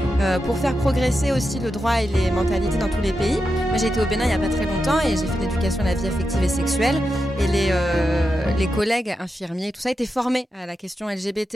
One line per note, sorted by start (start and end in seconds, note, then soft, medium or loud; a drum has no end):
0.00 1.90 C#2 medium
0.00 2.13 C#2 medium
0.00 0.19 C#2 loud
0.00 2.10 F3 medium
0.00 1.84 F3 loud
0.00 1.89 C#4 medium
0.00 2.14 C#4 medium
0.00 1.89 F4 loud
0.00 2.14 F4 medium
0.00 1.90 G#4 loud
0.00 2.14 G#4 medium
0.00 1.89 F5 loud
0.00 1.84 F5 loud
0.00 taiko loud
0.00 reverse cymbal medium
0.30 0.45 C#2 medium
0.56 0.72 C#2 medium
0.82 0.98 C#2 medium
0.82 taiko mid medium
1.08 1.24 C#2 loud
1.08 taiko loud
1.35 1.50 C#3 medium
1.35 taiko mid medium
1.61 1.77 C#2 medium
1.87 2.03 C#2 medium
2.13 6.36 D#1 loud
2.13 2.29 D#2 loud
2.13 2.60 D#2 loud
2.13 6.31 F#3 loud
2.13 6.31 A#3 medium
2.13 6.31 D#4 loud
2.13 2.63 F4 loud
2.13 2.21 A#4 medium
2.13 6.31 A#4 loud
2.13 2.21 F5 medium
2.13 2.63 F5 loud
2.13 taiko loud
2.13 sub drop medium
2.40 2.56 D#2 medium
2.40 2.48 A#4 medium
2.40 2.48 F5 medium
2.66 3.13 D#2 medium
2.66 2.82 D#3 medium
2.66 3.05 D#4 medium
2.66 3.06 D#4 loud
2.66 2.74 A#4 medium
2.66 3.05 D#5 loud
2.66 3.06 D#5 loud
2.66 2.74 F5 medium
2.92 3.08 D#2 loud
2.92 3.01 A#4 medium
2.92 3.01 F5 medium
3.05 3.18 F4 loud
3.05 3.19 F4 loud
3.05 3.19 F5 medium
3.05 3.19 F5 loud
3.18 3.35 D#2 medium
3.18 3.65 D#2 medium
3.18 4.23 F#4 loud
3.18 4.24 F#4 loud
3.18 3.27 A#4 medium
3.18 3.27 F5 medium
3.18 4.24 F#5 loud
3.18 taiko low medium
3.45 3.61 D#2 medium
3.45 3.53 A#4 medium
3.45 3.53 F5 medium
3.45 taiko rim soft
3.71 3.87 D#2 loud
3.71 4.18 D#2 medium
3.71 3.80 A#4 medium
3.71 3.80 F5 medium
3.71 taiko medium
3.97 4.14 D#2 medium
3.97 4.06 A#4 medium
3.97 4.06 F5 medium
3.97 taiko low medium
4.24 4.40 D#2 loud
4.24 4.71 D#2 loud
4.24 5.27 D#4 loud
4.24 5.29 D#4 loud
4.24 4.33 A#4 medium
4.24 5.29 D#5 loud
4.24 4.33 F5 medium
4.24 taiko loud
4.50 4.66 D#2 medium
4.50 4.59 A#4 medium
4.50 4.59 F5 medium
4.76 5.23 D#2 medium
4.76 4.92 D#3 medium
4.76 4.85 A#4 medium
4.76 4.85 F5 medium
5.03 5.19 D#2 medium
5.03 5.11 A#4 medium
5.03 5.11 F5 medium
5.29 5.45 D#2 medium
5.29 5.76 D#2 loud
5.29 5.81 A#3 medium
5.29 5.81 A#3 loud
5.29 5.80 A#4 medium
5.29 5.81 A#4 loud
5.29 5.37 A#4 medium
5.29 5.38 F5 medium
5.29 taiko low medium
5.55 5.71 D#2 medium
5.55 5.63 A#4 medium
5.55 5.64 F5 medium
5.81 5.97 D#2 loud
5.81 6.28 D#2 medium
5.81 6.34 A#3 medium
5.81 6.34 A#3 loud
5.81 6.33 A#4 medium
5.81 5.90 A#4 medium
5.81 6.34 A#4 medium
5.81 5.90 F5 medium
5.81 taiko medium
6.08 6.24 D#2 medium
6.08 6.17 A#4 medium
6.08 6.17 F5 medium
6.08 taiko low medium
6.34 6.50 C#2 medium
6.34 6.81 C#2 medium
6.34 8.80 C#2 medium
6.34 8.80 F3 loud
6.34 8.80 A#3 medium
6.34 7.40 C#4 loud
6.34 8.80 F4 medium
6.34 6.42 A#4 medium
6.34 8.80 A#4 medium
6.34 7.40 C#5 loud
6.34 6.42 F5 medium
6.34 taiko loud
6.61 6.77 C#2 medium
6.61 6.69 A#4 medium
6.61 6.69 F5 medium
6.87 7.34 C#2 medium
6.87 7.03 C#3 medium
6.87 6.95 A#4 medium
6.87 6.95 F5 medium
7.14 7.30 C#2 medium
7.14 7.22 A#4 medium
7.14 7.22 F5 medium
7.40 7.86 C#2 medium
7.40 7.56 C#2 medium
7.40 7.93 F4 loud
7.40 7.48 A#4 medium
7.40 7.48 F5 medium
7.40 7.92 F5 medium
7.40 7.93 F5 loud
7.40 taiko low medium
7.66 7.82 C#2 medium
7.66 7.74 A#4 medium
7.66 7.74 F5 medium
7.92 8.39 C#2 medium
7.92 8.08 C#2 medium
7.92 8.44 D#4 medium
7.92 8.46 D#4 loud
7.92 8.00 A#4 medium
7.92 8.44 D#5 medium
7.92 8.45 D#5 loud
7.92 8.00 F5 medium
7.92 taiko medium
8.19 8.35 C#2 medium
8.19 8.27 A#4 medium
8.19 8.27 F5 medium
8.19 taiko low medium
8.45 8.80 C#2 medium
8.45 8.61 C#2 loud
8.45 8.80 C#4 loud
8.45 8.53 A#4 medium
8.45 8.80 C#5 loud
8.45 8.53 F5 medium
8.45 taiko loud
8.71 8.80 C#2 medium
8.71 8.79 A#4 medium
8.71 8.79 F5 medium